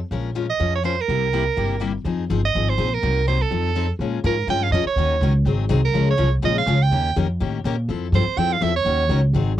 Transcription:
0.11 A#1 F3 G#3 C#4 F4 A#4
0.35 F3 G#3 C#4 F4 A#4
0.50 D#5
0.59 F2 F3 G#3 C#4 F4 A#4
0.76 C#5
0.83 F3 G#3 C#4 F4 A#4 C5
1.01 A#4
1.08 C2 C3 G3 A#3 E4 G4
1.33 C3 G3 A#3 E4 G4
1.56 G1 C3 G3 A#3 E4 G4
1.80 C3 G3 A#3 E4 G4
2.05 F2 F3 C4 D#4 G#4
2.30 G1 F3 C4 D#4 G#4
2.45 D#5
2.55 G#1 F3 C4 D#4 G#4
2.69 C5
2.78 A#1 F3 C4 D#4 G#4
2.94 A#4
3.02 C2 C3 F#3 A#3 D#4 A#4
3.27 C3 F#3 A#3 D#4 A#4 C5
3.42 A4
3.51 F2 F3 C4 D#4 A4
3.75 F3 C4 D#4 A4
3.99 A#2 F3 G#3 C#4 F4 A#4
4.24 G#2 F3 G#3 C#4 F4 A#4
4.47 G2 F3 G#3 C#4 F4 A#4 G5
4.63 F5
4.71 F2 F3 G#3 C#4 F4 A#4 D#5
4.85 C#5, muted upright bass stroke
4.96 D#2 D#3 F#3 C#4 D#4 A#4
5.21 C#2 D#3 F#3 C#4 D#4 A#4
5.45 G#1 D#3 F#3 C4 D#4 G#4
5.69 C2 D#3 F#3 C4 D#4 G#4
5.85 A#4
5.93 C#2 C#3 F3 G#3 C#4 F4 A#4
6.11 C#5
6.17 C2 C#3 F3 G#3 C#4 F4 A#4
6.42 A#1 C#3 F3 G#3 C#4 F4 A#4 D#5
6.58 F5
6.66 C#2 C#3 F3 G#3 C#4 F4 A#4
6.82 G5
6.91 D#2 D#3 A#3 C#4 G4 A#4
7.16 F2 D#3 A#3 C#4 G4 A#4
7.40 A2 D#3 A#3 C#4 G4 A#4
7.64 A#2 D#3 A#3 C#4 G4 A#4
7.89 F2 F3 C4 E4 A4
8.12 G2 F3 C4 E4 A4 C5
8.27 muted upright bass stroke
8.37 F2 F3 C4 E4 A4 G5
8.53 F5
8.61 E2 F3 C4 E4 A4 E5
8.76 C#5
8.85 D#2 D#3 F#3 C#4 D#4 A#4
9.09 C#2 D#3 F#3 C#4 D#4 A#4
9.33 G#1 D#3 F#3 C4 D#4 G#4

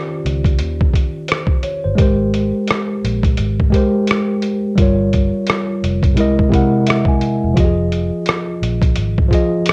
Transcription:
Already playing: D#3 C#4 F4 G4 C5
0.25 C#2, closed hi-hat
0.44 kick, closed hi-hat
0.59 D#2, closed hi-hat
0.81 kick
0.94 kick, closed hi-hat
1.28 C5, cross-stick, closed hi-hat
1.47 kick
1.63 C#5, closed hi-hat
1.84 G1 C5
1.95 G#1 G#3 G4 A#4, kick, closed hi-hat
2.02 C5
2.34 closed hi-hat
2.68 cross-stick, closed hi-hat
3.04 A#1, closed hi-hat
3.23 kick, closed hi-hat
3.37 G#1, closed hi-hat
3.60 kick
3.70 G#3 G4 A#4, kick, closed hi-hat
3.76 C5
4.07 cross-stick, closed hi-hat
4.42 closed hi-hat
4.75 G1 G3 F4 A#4, kick, closed hi-hat
4.82 C#5
5.13 kick, closed hi-hat
5.47 cross-stick, closed hi-hat
5.84 F1, closed hi-hat
6.03 kick, closed hi-hat
6.14 C2 C3 G#3 E4, closed hi-hat
6.19 A#4 D#5
6.39 kick
6.49 C3 G#3 E4, kick
6.54 A#4 F#5, closed hi-hat
6.87 E5, cross-stick, closed hi-hat
7.05 G#5, kick
7.21 closed hi-hat
7.44 E1
7.54 F1 F3 F4, kick, closed hi-hat
7.58 G4 D#5
7.65 G#4
7.92 closed hi-hat
8.26 cross-stick, closed hi-hat
8.62 A#1, closed hi-hat
8.82 kick, closed hi-hat
8.96 G#1, closed hi-hat
9.18 kick
9.28 F3 F4 G#4, kick
9.33 D#5, closed hi-hat
9.66 cross-stick, closed hi-hat

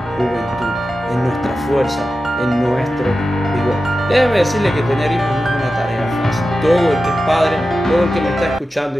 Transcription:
Already playing: A#1 F2
0.06 A#4
0.20 F5
0.34 D5
0.48 A#5
0.62 F6
0.75 D5
0.89 F5
1.03 A#4
1.16 F2
1.30 D4
1.44 D2
1.57 D3
1.70 A#4
1.84 F5
1.97 D5
2.11 A#5
2.25 F6
2.38 D5
2.52 F5
2.65 A#4
2.78 D3
2.92 D4
3.04 G1 G2
3.19 D3
3.32 A#4
3.45 F5
3.58 D5
3.72 A#5
3.85 F6
3.98 D5
4.12 F5
4.25 A#4
4.39 D3
4.52 D4
4.65 A#1
4.79 A#2
4.92 G4
5.05 G5
5.19 D5
5.32 G5
5.46 G6
5.59 D5
5.72 G5
5.85 G4
5.98 A#2
6.12 D4
6.24 A#1
6.38 F2
6.51 G4
6.64 D5
6.78 F5
6.91 G5
7.04 D6
7.18 F5
7.31 D5
7.44 G4
7.58 F2
7.71 F4
7.85 C2
7.98 G2
8.11 G4
8.24 C5
8.37 E5
8.51 G5

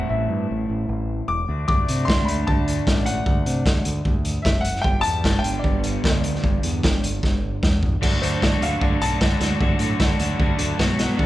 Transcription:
Already playing: A2 E3 G3 A3 C4 E4 G4
0.09 A1 E5
0.30 G2
0.51 A1
0.70 A1
0.89 A1
1.28 E1 D6
1.47 D2 D3 A3 D4 F#4
1.68 D2 D6, kick
1.88 C3, closed hi-hat
2.05 D2 C6, kick
2.10 snare
2.25 D2 B5, closed hi-hat
2.47 D2 A5, kick
2.68 closed hi-hat
2.87 A1, kick, snare
3.06 F#5, closed hi-hat
3.26 D2, kick
3.46 C3, closed hi-hat
3.65 D2, kick, snare
3.85 D2, closed hi-hat
4.05 D2, kick
4.25 closed hi-hat
4.42 F#1 E5, kick, snare
4.61 F#5, closed hi-hat
4.76 snare
4.82 G1 G2 D3 G3 B3 D4 G4 G5, kick
5.01 A5, closed hi-hat
5.06 E2
5.24 G1, kick, snare
5.39 G5
5.44 G1, closed hi-hat
5.59 D5
5.64 G1, kick
5.84 closed hi-hat
6.04 D2, kick, snare
6.24 closed hi-hat
6.35 snare
6.44 G1, kick
6.63 E2, closed hi-hat
6.83 G1, kick, snare
7.03 G1, closed hi-hat
7.23 G1, kick, snare
7.63 E2, kick, snare
7.83 kick
8.02 D2 D3 F#3 A3 D4 F#4 A4, kick, crash
8.21 D2 D3 F#3 A3 D4 F#4 A4 C5, closed hi-hat
8.40 D2 D3 F#3 A3 D4 F#4 A4 D5, kick, snare
8.61 D2 D3 F#3 A3 D4 F#4 A4 F5, closed hi-hat
8.81 D2 D3 F#3 A3 D4 F#4 A4, kick
9.01 B1 D3 F#3 A3 D4 F#4 A4 A5, closed hi-hat
9.21 D2 D3 F#3 A3 D4 F#4 A4, kick, snare
9.39 D2 D3 F#3 A3 D4 F#4 A4, snare, closed hi-hat
9.60 D2 D3 F#3 A3 D4 F#4 A4, kick
9.79 A2 D3 F#3 A3 D4 F#4 A4, closed hi-hat
9.99 D2 D3 F#3 A3 D4 F#4 A4, kick, snare
10.19 D2 D3 F#3 A3 D4 F#4 A4, closed hi-hat
10.38 D2 D3 F#3 A3 D4 F#4 A4, kick
10.57 D2 D3 F#3 A3 D4 F#4 A4, closed hi-hat
10.77 B1 B2 F#3 B3 F#4, kick, snare
10.99 B2 F#3 B3 F#4, snare, closed hi-hat
11.17 D2 D3 D4 F#4 A4, kick

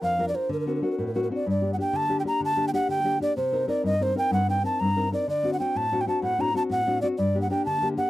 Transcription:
Already playing: D4 F4 A#4
0.02 F2 F5
0.18 D4 F4 A#4
0.28 D5
0.34 D4 F4 A#4 C5
0.49 D3 A#4
0.60 A#4
0.66 C4 D4 F#4 A#4
0.76 A#4
0.81 C4 D4 F#4 A#4
0.91 A#4
0.98 A2 A#4
1.07 A#4
1.15 C4 D4 F#4 A#4
1.23 A#4
1.30 C4 D4 F#4
1.35 D5
1.46 G2 D5
1.61 A#3 D4 G4
1.73 F#5
1.78 A#3 D4 G4 G5
1.93 D3 A5
2.09 A#3 D4 G4
2.20 G5
2.24 A#3 D4 G4 A#5
2.40 D3
2.45 A5
2.56 A#3 D4 G4
2.68 G5
2.73 A#3 D4 G4 F#5
2.89 D3 G5
3.04 A#3 D4 G4
3.20 A#3 D4 G4 D5
3.37 C3 C5
3.52 C4 D#4 A#4
3.67 C4 D#4 A#4 D5
3.83 G2 D#5
4.00 C4 D#4 A#4 C5
4.15 C4 D#4 A#4 G5
4.31 G2 F#5
4.48 C4 D#4 A#4 G5
4.63 C4 D#4 A#4 A5
4.80 G2 A#5
4.96 C4 D#4 A#4
5.12 C4 D#4 A#4 D5
5.28 D3 D5
5.43 C4 D4 F#4
5.53 F#5
5.59 C4 D4 F#4 G5
5.75 A2 A5
5.92 C4 D4 F#4
6.01 G5
6.06 C4 D4 F#4 A5
6.22 A2 F#5
6.38 C4 D4 F#4 A#5
6.54 C4 D4 F#4 A5
6.69 A2 F#5
6.86 C4 D4 F#4
7.01 C4 D4 F#4 D5
7.18 G2 D5
7.34 A#3 D4 G4
7.42 F#5
7.50 A#3 D4 G4 G5
7.66 D3 A5
7.82 A#3 D4 G4
7.97 A#3 D4 G4 F#5

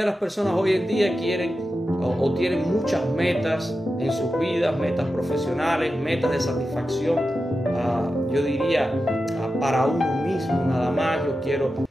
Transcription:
0.43 A2
0.59 E3
0.75 A3
0.92 B3
1.09 E4
1.24 A4
1.41 E4
1.57 A3
1.72 E3
1.88 F2
2.04 C3
2.20 A3
2.37 C4
2.52 D4
2.69 A4
2.84 D4 C5
3.02 A3
3.20 C3
3.35 A2 D5
3.52 E3
3.69 A3
3.86 B3
4.01 E4
4.09 E5
4.18 A4
4.33 E4 B4
4.50 A3
4.65 E3
4.80 F2 C5
4.98 C3
5.14 A3
5.30 D4 A4
5.45 F4
5.61 D4
5.77 F4
5.93 A3
6.09 C3
6.23 E2 B4
6.40 B2
6.56 B3
6.72 D4
6.88 G4
7.04 D4
7.17 G4 E5
7.35 B3
7.51 B2
7.66 F2 D5
7.83 C3
7.98 A3
8.15 C4
8.30 A4
8.46 C4
8.60 A4 C5
8.77 A3
8.92 C3
9.07 A2 E5
9.24 E3
9.39 A3
9.55 B3
9.71 A4
9.86 B3
10.01 A4 G5
10.19 A3
10.34 E3
10.49 F2 F5
10.65 C3
10.82 A3
10.97 C4 D5
11.14 A4
11.30 C4
11.47 A4
11.62 A3
11.78 C3

